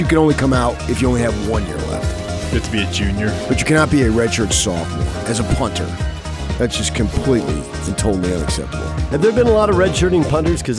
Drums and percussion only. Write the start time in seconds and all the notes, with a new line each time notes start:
0.05 kick, closed hi-hat, shaker
0.30 snare, open hi-hat, shaker
0.44 closed hi-hat, shaker
0.54 kick, snare, closed hi-hat, shaker
0.69 shaker
0.79 open hi-hat, shaker
0.93 closed hi-hat, shaker
1.04 kick, closed hi-hat, shaker
1.18 shaker
1.28 kick, open hi-hat, shaker
1.42 closed hi-hat, shaker
1.54 kick, snare, closed hi-hat, shaker
1.68 shaker
1.79 open hi-hat, shaker
1.92 closed hi-hat, shaker
2.03 kick, closed hi-hat, shaker
2.28 open hi-hat, shaker
2.41 closed hi-hat, shaker
2.53 kick, snare, closed hi-hat, shaker
2.77 open hi-hat, shaker
2.91 closed hi-hat, shaker
3.02 kick, closed hi-hat, shaker
3.17 shaker
3.27 open hi-hat, shaker
3.41 closed hi-hat, shaker
3.52 kick, snare, closed hi-hat, shaker
3.66 shaker
3.77 open hi-hat, shaker
3.91 closed hi-hat, shaker
4.02 kick, closed hi-hat, shaker
4.27 open hi-hat, shaker
4.40 closed hi-hat, shaker
4.51 kick, snare, closed hi-hat, shaker
4.76 open hi-hat, shaker
4.89 closed hi-hat, shaker
5.01 kick, closed hi-hat, shaker
5.14 shaker
5.26 open hi-hat, shaker
5.39 closed hi-hat, shaker
5.50 kick, snare, closed hi-hat, shaker
5.65 shaker
5.76 open hi-hat, shaker
5.88 closed hi-hat, shaker
6.00 kick, closed hi-hat, shaker
6.25 open hi-hat, shaker
6.39 closed hi-hat, shaker
6.50 kick, snare, closed hi-hat, shaker
6.75 open hi-hat, shaker
6.88 closed hi-hat, shaker
6.99 kick, closed hi-hat, shaker
7.14 shaker
7.24 open hi-hat, shaker
7.37 closed hi-hat, shaker
7.49 kick, snare, closed hi-hat, shaker
7.63 shaker
7.73 open hi-hat, shaker
7.87 closed hi-hat, shaker
7.99 kick, closed hi-hat, shaker
8.13 shaker
8.22 snare, open hi-hat, shaker
8.37 closed hi-hat, shaker
8.48 kick, snare, closed hi-hat, shaker
8.73 open hi-hat, shaker
8.87 closed hi-hat, shaker
8.98 kick, closed hi-hat, high tom, shaker
9.12 high tom, shaker
9.22 snare, open hi-hat, shaker
9.37 closed hi-hat, mid tom, shaker
9.46 kick, snare, closed hi-hat
9.48 snare, shaker
9.62 shaker
9.72 mid tom, open hi-hat, shaker
9.86 snare, closed hi-hat, shaker
9.96 kick, closed hi-hat, crash, maracas, shaker
10.21 open hi-hat, low conga, shaker, maracas
10.35 closed hi-hat, shaker
10.46 kick, snare, closed hi-hat, shaker, maracas
10.60 maracas